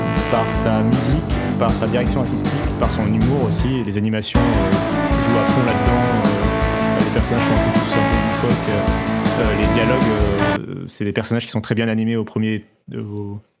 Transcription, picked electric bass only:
Already playing: A1
0.17 A1
0.35 A1
0.55 A1
0.93 E2
1.12 F#1
1.31 G1
1.50 G1
1.69 G1
1.89 D2
2.07 G1
2.27 G1
2.46 G1
2.64 G1
2.83 E1
3.03 E1
3.21 E1
3.41 G#1
4.35 A1
4.55 A1
4.74 A1
4.92 A1
5.11 A1
5.30 A1
5.49 A1
5.68 F#1
5.86 A1
6.06 A1
6.25 A1
6.43 A1
6.62 A1
6.81 A1
7.00 A1
7.19 B1
7.38 A1
7.56 A1
7.75 A1
7.94 A1
8.12 A1
8.32 A1
8.50 A1
8.69 F#1
8.88 A1
9.07 A1
9.26 A1
9.45 A1
9.63 A1
9.82 C#2
10.02 D2
10.20 E1
10.39 B1

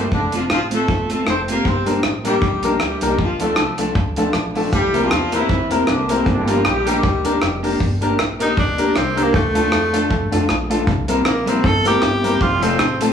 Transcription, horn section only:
0.14 D3 A3 D4
0.36 F3 D4 F4
0.51 F3 C4 F4
0.73 A3 F4 A4
1.11 A3 F4 A4
1.28 C4 A4 C5
1.49 A#3 G4 A#4
1.66 C4 G4 C5
2.26 G3 D#4 G4
2.82 G3 D4 G4
3.04 G3 D#4 G4
3.21 F3 D4 F4
3.41 A3 F4 A4
4.74 G3 E4 G4
5.03 F3 D4 F4
5.33 E3 C4 E4
5.88 D3 A#3 D4
6.11 A3 C4
6.27 D3 A#3 D4
6.49 F3 D4 F4
6.66 G3 D4 G4
6.87 G3 D#4 G4

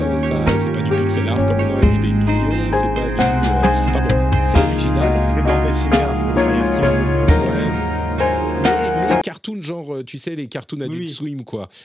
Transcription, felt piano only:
Already playing: D#3 A#3
0.01 C#4
0.46 A#4
0.91 G4
1.38 C#4
1.82 G#3
2.27 D#4
2.73 G#4 C5 G#5
3.19 C5 F#5
3.63 G#4 C5 G#5
4.10 C5
4.54 A#3 D#4 F4 G#4 F5
5.00 F#4 D#5
5.45 F#4 D#5
5.92 G#4 F5
6.36 F3 A#3 D#4 F4 C#5
6.83 F4 C#5
7.28 F3 F#3 D#4 A#4
8.20 C5 G#5
8.65 A#4 F#5
9.10 F3 F#3 D#4 C5 G#5

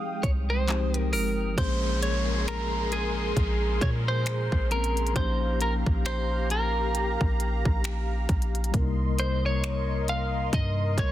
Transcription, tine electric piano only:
Already playing: F3 G#3 C4 D#4 G4
0.67 F3 G#3 C4 D#4 G4
1.55 F3 G#3 A#3
1.59 C#4 G#4
4.71 F3 A#3 C4 C#4 A#4
5.14 F3 A#3 C#4
5.18 D#4 G4
8.72 C3 G3 A#3
8.76 C#4 A#4
8.82 D#4

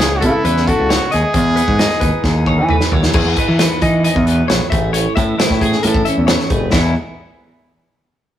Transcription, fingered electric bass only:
Already playing: C#2
0.23 C#3
0.45 E2
0.80 C#2
1.14 D#2
1.35 E2
1.68 G#2
2.01 D#2
2.24 D#2
2.58 E3
2.92 D#2
3.14 E2
3.25 E2
3.48 E3
3.82 E3
4.15 E2
4.51 A#1
4.72 A1
5.17 A2
5.50 A2
5.85 A2
6.18 E2
6.50 F1
6.73 E2

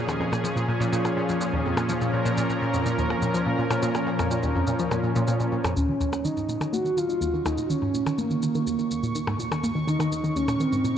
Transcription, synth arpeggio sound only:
0.07 D#2
0.20 F2
0.32 A#2
0.44 F3
0.56 A#2
0.68 A#2
0.80 A#2
0.93 A#2
1.05 A#2
1.17 A#2
1.29 F2
1.41 A#2
1.53 D#2
1.65 F2
1.77 A#2
1.89 F3
2.01 A#2
2.14 A#2
2.25 A#2
2.38 A#2
2.50 A#2
2.62 A#2
2.74 F2
2.86 A#2
2.98 D#2
3.11 F2
3.22 A#2
3.34 F3
3.46 A#2
3.59 A#2
3.71 A#2
3.83 A#2
3.95 A#2
4.07 A#2
4.19 F2
4.31 A#2
4.43 D#2
4.55 F2
4.68 A#2
4.79 F3
4.91 A#2
5.03 A#2
5.16 A#2
5.28 A#2
5.40 A#2
5.52 A#2
5.64 F2
5.76 D#2
5.89 D#3
6.00 D#2
6.12 A#2
6.25 D#3
6.37 G#2
6.49 A#2
6.61 D#3
6.73 A#3
6.85 D#3
6.97 D#3
7.09 D#3
7.21 D#2
7.34 D#3
7.45 D#2
7.57 A#2
7.70 D#3
7.82 G#2
7.94 A#2
8.06 D#3
8.18 A#3
8.31 D#3
8.43 D#3
8.55 D#3
8.67 D#2
8.79 D#3
8.91 D#2
9.03 A#2
9.15 D#3
9.27 G#2
9.39 A#2
9.51 D#3
9.64 A#3
9.75 D#3
9.88 D#3
10.00 D#3
10.12 D#2
10.24 D#3
10.36 D#2
10.48 A#2
10.60 D#3
10.72 G#2
10.84 A#2

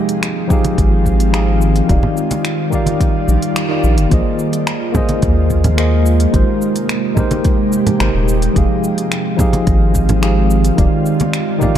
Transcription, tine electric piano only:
Already playing: F3 D#4 G4 G#4 F5
0.48 F3 D#4 G4 G#4
0.53 F5
1.32 F3 D#4 G4 G#4 F5
1.87 D#3 D#4 G4 D5
1.92 F5
2.70 D#3 D#4 G4 D5
2.75 F5
3.69 D#3 D#4 G4 D5 F5
4.09 A#3 F4 G#4 C5
4.14 D#5
4.92 A#3 F4 G#4 C5
4.97 D#5
5.77 A#3 F4 G#4 C5 D#5
6.31 G#3 D#4 G4 A#4
6.36 C5
7.15 G#3 D#4 G4 A#4
7.20 C5
7.99 G#3 D#4 G4 A#4 C5
8.53 F3 D#4 G4 G#4
8.58 F5
9.37 F3 D#4 G4 G#4
9.42 F5
10.21 F3 D#4 G4 G#4 F5
10.76 D#3 D#4 G4 D5
10.81 F5
11.59 D#3 D#4 G4 D5
11.64 F5

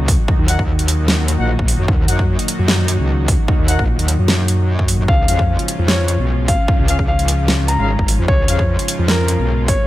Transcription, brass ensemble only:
0.48 D#4 A#4 F#5
1.39 D#4 A#4 F#5
2.08 D#4 A#4 F#5
3.68 D#4 A#4 F#5
5.28 C#4 G#4 F5
6.88 C#4 G#4 F5
7.79 C#4 G#4 F5
8.48 C#4 G#4 F5

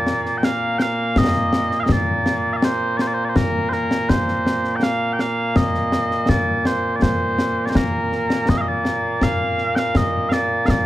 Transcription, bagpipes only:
Already playing: A#2 A#3 D5
0.38 G5
0.44 F5
0.78 F5 G5
1.18 D#5
1.80 D#5 F5
1.92 D5
2.53 D5 F5
2.65 C5
2.97 D5
3.02 C5
3.07 D5
3.14 C5
3.25 D5
3.29 C5
3.36 A#4
3.69 A#4 C5
4.09 C5
4.76 G5
4.83 F5
5.13 G5
5.20 F5
5.57 D#5
6.29 D5
6.67 C5
6.96 D5
7.02 C5
7.66 C5 D5
7.76 A#4
8.49 D#5
8.58 D#5 F5
8.68 D5
9.23 F5
9.75 F5 G5
9.97 D#5
10.29 D5 F5
10.66 F5
10.70 D5

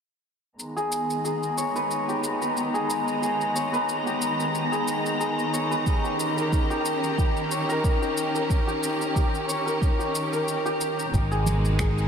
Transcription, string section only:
0.59 D#3 G#3 B3 A#5
5.86 C#4 G4
11.13 B2 G#3 D#4

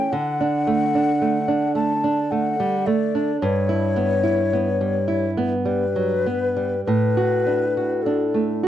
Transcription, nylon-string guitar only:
Already playing: C#4
0.12 D3
0.41 D4
0.67 A3
0.95 D4
1.21 A3
1.48 D4
1.75 A3
2.04 D4
2.32 A3
2.60 G3
2.87 A3
3.15 D4
3.42 G2
3.69 E4
3.96 B3
4.23 E4
4.53 B3
4.81 G3
5.08 E4
5.37 B3
5.65 G3
5.96 F#3
6.26 B3
6.57 G3
6.87 A2
7.17 F#4
7.47 D4
7.77 F#4
8.06 D4
8.34 A3
8.63 F#4

